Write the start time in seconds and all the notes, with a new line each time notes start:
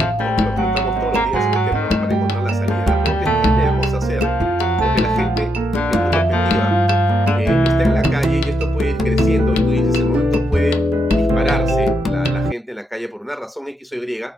Already playing: A1 F3 F4 F5
0.00 F3 F5, high bongo, high conga, low conga, claves
0.19 G3 A3 A4 C5 G5, high bongo, high conga
0.38 G#1, high bongo, low bongo, high conga
0.56 F#3 F#4 F#5, high conga
0.76 high bongo, high conga, claves
0.95 C4 C5 D#5, high bongo, high conga
1.14 A#3 A#5, high bongo, high conga, claves
1.33 G#2 F#3 G#3 F#4 F#5 G#5, high bongo, high conga
1.53 F#3 F#5, high bongo, high conga
1.72 G#2 D#3 C4 C5 D#5, high bongo, high conga
1.90 G2, high bongo, low bongo, high conga, claves
2.10 G3 G4 G5, high conga
2.29 G3 G4 G5, high bongo, high conga
2.49 A#3 A#4 D5, high bongo, high conga, claves
2.68 F3 F5, high bongo, high conga
2.86 D2 G3 G4 G5, high bongo, high conga
3.06 G3 G5, high bongo, high conga, low conga, claves
3.25 A#2 A3 A4 D5 A5, high bongo, high conga, low conga
3.44 C2, high bongo, low bongo, high conga
3.63 G3 G4 G5
3.82 high bongo, high conga, claves
4.01 A#3 A#4 C5, high bongo, high conga
4.20 F3 F5, high bongo, high conga, claves
4.40 F2 F3 F4 F5, high bongo, high conga
4.59 F#3 F#5, high bongo, high conga
4.78 C2 A3 A4 C5 A5, high bongo, high conga
4.97 A#1, high bongo, low bongo, high conga, claves
5.16 F3 F#3 F4 F5 F#5, high conga
5.36 F3 F4 F5, high bongo, high conga
5.55 A#3 A4 A#4, high bongo, high conga, claves
5.73 D3 D5, high bongo, high conga
5.93 F2 F3 F4 F5, high bongo, high conga
6.12 E3 E5, high bongo, high conga, low conga, claves
6.31 F3 A#3 A4 A#4 F5, high bongo, high conga
6.51 G2, high bongo, low bongo, high conga
6.71 F3 F4 F5
6.88 F3 F5, high bongo, high conga, claves
7.08 A#3 A#4 D5, high bongo, high conga
7.26 D3 D5, high bongo, high conga, claves
7.45 C2 E3 E4 E5, high bongo, high conga
7.66 high bongo
7.85 G#3 G#4 A#4, high bongo, high conga
8.04 C2, high bongo, low bongo, low conga, claves
8.23 E3 E4 E5, low conga
8.42 E3 E4 E5, high bongo, high conga
8.61 high bongo, high conga, claves
8.80 G3 G4 B4, high bongo, high conga
8.99 C2 A3 A4, high bongo, high conga
9.18 E3 E4 E5, high bongo, high conga, low conga, claves
9.37 G3 G4 B4, high bongo, high conga
9.56 B1 B3 E4 G4 B4, high bongo, low bongo, high conga
9.77 F3 E4 A4
9.95 high bongo, high conga, claves
10.14 D3 D4 A4 B4 D5, high bongo, high conga
10.34 high bongo, high conga, claves
10.52 E2 G#3 D4 G#4 B4 D5, high bongo, high conga
10.72 high bongo, high conga
10.92 G#3 G#4 B4, high bongo, high conga
11.10 A1 E4 G#4 B4 E5, high bongo, low bongo, high conga, claves
11.29 C3 C4 C5, high conga
11.48 C3 C4 C5, high bongo, high conga
11.67 G4 C5 E5 G5, high bongo, high conga, claves
11.87 E3 E4 G4, high bongo, high conga
12.05 C2 D4 D5, high bongo, high conga
12.25 C3 C4 C5, high bongo, high conga, low conga, claves
12.44 E3 E4 G4, high bongo, high conga